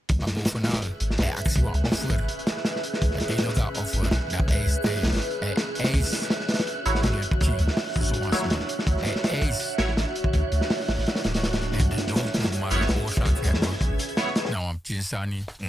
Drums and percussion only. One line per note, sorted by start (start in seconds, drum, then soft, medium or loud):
0.09 kick loud
0.09 closed hi-hat medium
0.19 snare soft
0.27 snare medium
0.27 closed hi-hat medium
0.37 snare soft
0.45 snare loud
0.45 closed hi-hat medium
0.55 snare medium
0.64 snare medium
0.64 closed hi-hat medium
0.69 snare medium
0.69 closed hi-hat medium
0.73 snare loud
0.73 closed hi-hat medium
0.82 closed hi-hat medium
1.00 closed hi-hat medium
1.10 snare soft
1.18 snare loud
1.18 closed hi-hat medium
1.37 closed hi-hat medium
1.46 kick medium
1.55 kick loud
1.55 closed hi-hat medium
1.74 closed hi-hat medium
1.84 snare medium
1.92 snare loud
1.92 open hi-hat medium
2.02 snare soft
2.10 kick medium
2.10 closed hi-hat medium
2.28 closed hi-hat medium
2.39 closed hi-hat soft
2.47 snare loud
2.47 closed hi-hat medium
2.57 snare soft
2.65 snare medium
2.65 closed hi-hat medium
2.76 snare soft
2.83 closed hi-hat medium
2.93 snare soft
3.02 kick loud
3.02 closed hi-hat medium
3.11 snare soft
3.20 snare soft
3.20 closed hi-hat medium
3.29 snare soft
3.38 snare loud
3.38 closed hi-hat medium
3.48 snare medium
3.57 kick medium
3.57 closed hi-hat medium
3.75 closed hi-hat medium
3.93 closed hi-hat medium
4.03 snare soft
4.11 snare loud
4.11 closed hi-hat medium
4.30 closed hi-hat medium
4.40 kick medium
4.48 kick medium
4.48 closed hi-hat medium
4.84 snare loud
4.84 open hi-hat medium
4.95 snare soft
5.03 snare medium
5.03 closed hi-hat medium
5.08 snare medium
5.08 closed hi-hat medium
5.12 snare medium
5.12 closed hi-hat medium
5.17 snare medium
5.17 closed hi-hat medium
5.22 closed hi-hat medium
5.31 closed hi-hat soft
5.57 snare loud
5.57 closed hi-hat medium
5.75 closed hi-hat medium
5.84 snare loud
5.84 closed hi-hat medium
5.94 kick medium
5.94 closed hi-hat medium
6.03 snare soft
6.12 snare soft
6.12 closed hi-hat medium
6.21 snare soft
6.30 snare loud
6.30 closed hi-hat medium
6.40 snare soft
6.49 snare medium
6.49 closed hi-hat medium
6.54 snare medium
6.54 closed hi-hat medium
6.59 snare loud
6.59 closed hi-hat medium
6.67 closed hi-hat medium
6.86 closed hi-hat medium
6.95 snare soft
7.04 snare loud
7.04 closed hi-hat medium
7.22 closed hi-hat medium
7.31 kick medium
7.41 kick loud
7.41 closed hi-hat medium
7.59 closed hi-hat medium
7.68 snare medium
7.77 snare loud
7.77 open hi-hat medium
7.87 snare soft
7.96 kick medium
7.96 closed hi-hat medium
8.14 closed hi-hat medium
8.23 closed hi-hat soft
8.32 snare medium
8.32 closed hi-hat medium
8.42 snare soft
8.50 snare loud
8.50 closed hi-hat medium
8.60 snare soft
8.69 closed hi-hat medium
8.79 snare soft
8.87 kick loud
8.87 closed hi-hat medium
8.97 snare soft
9.05 snare soft
9.05 closed hi-hat medium
9.16 snare soft
9.24 snare loud
9.24 closed hi-hat medium
9.33 snare medium
9.42 kick medium
9.42 closed hi-hat medium
9.60 closed hi-hat medium
9.78 snare loud
9.78 closed hi-hat medium
9.89 snare soft
9.97 snare loud
9.97 closed hi-hat medium
10.15 closed hi-hat medium
10.24 kick medium
10.33 kick loud
10.33 closed hi-hat medium
10.52 closed hi-hat medium
10.61 snare soft
10.70 snare loud
10.70 open hi-hat medium
10.80 snare soft
10.88 snare loud
10.88 open hi-hat medium
10.99 snare soft
11.06 snare loud
11.06 closed hi-hat medium
11.15 snare loud
11.15 closed hi-hat medium
11.24 snare loud
11.24 closed hi-hat medium
11.34 snare medium
11.34 closed hi-hat medium
11.43 snare medium
11.43 closed hi-hat medium
11.53 snare medium
11.53 closed hi-hat medium
11.61 snare soft
11.61 closed hi-hat medium
11.72 snare soft
11.79 kick loud
11.79 closed hi-hat medium
11.79 shaker medium
11.90 snare soft
11.98 snare soft
11.98 snare medium
11.98 closed hi-hat medium
11.98 shaker medium
12.07 snare soft
12.16 snare loud
12.16 closed hi-hat medium
12.16 shaker medium
12.25 snare medium
12.34 snare medium
12.34 closed hi-hat medium
12.34 shaker medium
12.39 snare medium
12.39 closed hi-hat medium
12.44 snare loud
12.44 closed hi-hat medium
12.52 closed hi-hat medium
12.52 shaker medium
12.71 closed hi-hat medium
12.71 shaker medium
12.81 snare soft
12.89 snare loud
12.89 closed hi-hat medium
12.89 shaker medium
12.99 closed hi-hat soft
13.07 closed hi-hat medium
13.07 shaker medium
13.17 kick medium
13.17 snare soft
13.25 kick loud
13.25 closed hi-hat medium
13.25 shaker medium
13.35 snare medium
13.44 snare medium
13.44 closed hi-hat medium
13.44 shaker medium
13.54 snare soft
13.62 snare loud
13.62 open hi-hat medium
13.62 shaker medium
13.72 snare soft
13.81 kick medium
13.81 closed hi-hat medium
13.81 shaker medium
13.99 closed hi-hat medium
13.99 shaker medium
14.09 closed hi-hat soft
14.17 snare loud
14.17 closed hi-hat medium
14.17 shaker medium
14.26 snare soft
14.36 snare loud
14.36 closed hi-hat medium
14.36 shaker medium
14.45 snare loud
14.45 snare soft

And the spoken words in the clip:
Maar bovenal, hij actie van offer. Het is nog een offer, dat eist hij. Hij eist voor de king, voor me. Hij eist. En de dood moet maar een oorzaak hebben. Nou, am Chinsani.